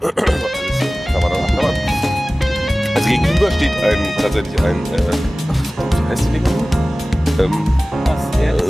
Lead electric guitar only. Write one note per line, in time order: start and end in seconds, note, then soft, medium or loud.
0.27 0.54 C5 medium
0.54 0.82 C#5 medium
0.80 1.06 D#5 medium
1.07 1.60 F5 medium
1.61 1.89 D#5 medium
1.88 2.26 G#5 medium
2.41 2.68 C5 medium
2.69 2.97 C#5 medium
2.96 3.24 G#5 medium
3.24 4.27 D#5 medium